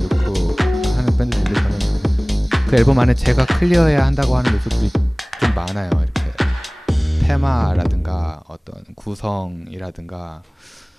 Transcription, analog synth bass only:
0.35 0.52 G#1 medium
0.84 1.00 G#1 loud
1.32 1.49 G#1 loud
1.81 1.97 G#1 loud
2.29 2.45 G#1 medium
2.77 2.94 A#1 loud
3.26 3.42 A#1 loud
3.74 3.91 A#1 loud
4.22 4.39 A#1 medium
4.71 4.87 A#1 loud
6.89 8.30 D#2 loud

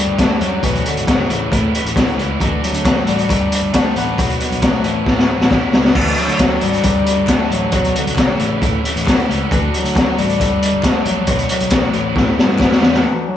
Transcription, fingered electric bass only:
0.07 0.26 G1 medium
0.41 0.59 F#2 loud
0.63 0.81 B1 loud
0.95 1.24 G#1 medium
1.28 1.47 A1 medium
1.52 1.71 A2 loud
1.84 2.03 A1 medium
2.16 2.36 C#2 medium
2.41 2.59 D2 loud
2.72 3.01 D2 medium
3.05 3.25 A1 loud
3.30 3.48 G1 loud
3.62 3.81 G1 medium
3.96 4.14 A1 loud
4.19 4.37 B1 loud
4.51 4.79 B1 medium
4.84 5.03 A1 loud
5.06 5.25 A2 loud
5.38 5.58 A1 medium
5.72 5.91 C#2 medium
5.95 6.14 D2 medium
6.28 6.56 D2 medium
6.62 6.81 G#1 medium
6.84 7.03 G1 loud
7.18 7.36 G1 medium
7.50 7.69 A1 medium
7.72 7.91 B1 loud
8.06 8.34 B1 loud
8.40 8.58 A1 medium
8.62 8.80 A2 loud
8.96 9.14 A1 loud
9.29 9.47 C#2 medium
9.51 9.69 D2 loud
9.84 10.12 D2 medium
10.18 10.36 A1 medium
10.40 10.58 G1 loud
10.72 10.91 G1 loud
11.05 11.24 A#1 loud
11.27 11.46 B1 loud
11.61 11.89 B1 medium
11.94 12.12 A1 loud
12.15 12.34 A2 loud
12.38 12.57 G2 medium
12.60 12.80 F#2 medium
12.82 13.02 E2 medium

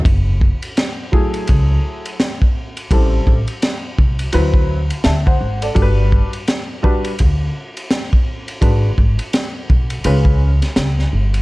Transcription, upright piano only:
1.12 2.13 F#3 medium
1.12 2.14 A3 medium
1.12 2.14 E4 medium
1.12 2.14 G#4 medium
2.91 3.35 G3 medium
2.91 3.35 C4 medium
2.91 3.36 E4 medium
2.91 3.36 A4 medium
4.33 4.77 F#3 medium
4.33 4.77 C4 medium
4.33 4.78 E4 medium
4.33 4.78 B4 medium
5.04 5.25 E5 soft
5.04 5.25 A5 medium
5.26 5.61 C5 medium
5.26 5.60 F#5 medium
5.62 5.74 A4 soft
5.62 5.96 D5 medium
5.75 6.28 G3 medium
5.75 6.28 D4 medium
5.75 6.29 F#4 medium
5.75 5.84 A4 medium
5.82 6.32 B4 medium
6.83 7.10 G3 medium
6.83 7.10 D4 medium
6.83 7.11 F#4 medium
6.83 7.11 B4 medium
8.61 8.89 G#3 medium
8.61 8.89 D4 medium
8.61 8.89 F#4 medium
8.61 8.89 B4 medium
10.05 10.49 G#3 medium
10.05 10.49 C#4 medium
10.05 10.49 F4 medium
10.05 10.49 B4 medium

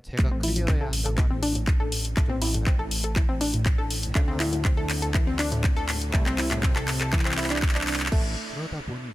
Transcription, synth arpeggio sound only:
0.19 0.30 A3 medium
0.31 0.36 C4 loud
0.43 0.51 E4 medium
0.56 0.67 A2 medium
0.68 0.76 C4 medium
0.81 0.85 A4 loud
1.06 1.13 A4 medium
1.18 1.29 E3 medium
1.30 1.35 C4 loud
1.42 1.50 D4 loud
1.55 1.66 A2 medium
1.80 1.84 A4 loud
2.17 2.28 A3 medium
2.30 2.34 C4 loud
2.42 2.49 E4 medium
2.54 2.65 A2 medium
2.66 2.74 C4 medium
2.79 2.83 A4 loud
3.04 3.11 A4 medium
3.16 3.27 E3 medium
3.29 3.33 C4 loud
3.41 3.48 D4 loud
3.53 3.64 A2 medium
3.78 3.83 A4 loud
4.15 4.26 A3 medium
4.28 4.32 C4 loud
4.40 4.47 E4 medium
4.53 4.63 A2 medium
4.65 4.72 C4 medium
4.77 4.82 A4 loud
5.02 5.09 A4 medium
5.14 5.26 E3 medium
5.27 5.31 C4 loud
5.39 5.47 D4 loud
5.52 5.62 A2 medium
5.76 5.81 A4 loud
6.13 6.25 A3 medium
6.26 6.30 C4 loud
6.38 6.46 E4 medium
6.51 6.62 A2 medium
6.63 6.71 C4 medium
6.76 6.80 A4 loud
7.01 7.08 A4 medium
7.13 7.24 E3 medium
7.25 7.30 C4 loud
7.37 7.49 E4 medium
7.50 7.57 D4 medium
7.75 7.86 D4 medium
8.12 8.35 A3 medium

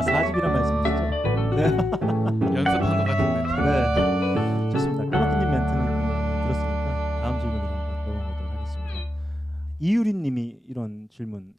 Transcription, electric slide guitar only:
0.85 1.10 E5 loud
1.12 1.24 D5 medium
1.25 1.37 B4 medium
1.37 1.50 A4 medium
1.52 1.64 F#4 medium
1.65 1.95 F#4 loud
3.97 4.21 D5 loud
4.22 4.35 B4 medium
4.36 4.74 A4 loud
4.75 5.06 A4 medium
5.14 9.01 A4 medium

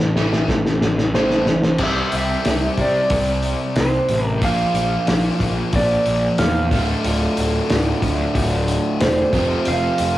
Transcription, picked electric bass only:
0.00 0.14 A1 medium
0.16 0.47 A1 medium
0.48 0.79 A1 medium
0.81 1.12 A1 medium
1.14 1.79 A1 medium
1.79 2.00 C2 medium
2.13 2.34 C2 medium
2.46 2.67 C2 medium
2.78 2.99 C3 medium
3.11 3.53 C2 loud
3.76 3.97 C2 medium
4.09 4.42 A1 medium
4.42 4.63 A#1 loud
4.74 4.95 A#1 medium
5.08 5.29 A#1 medium
5.40 5.61 A#1 medium
5.74 5.94 A#1 medium
6.06 6.27 A#1 medium
6.39 6.72 E2 medium
6.71 6.92 D1 medium
7.05 7.26 D1 medium
7.38 7.59 D1 medium
7.71 7.92 D1 medium
8.03 8.24 D2 medium
8.35 8.77 D1 medium
9.02 9.22 E1 medium
9.33 9.54 F1 medium
9.67 9.88 F1 loud
10.00 10.17 F1 medium

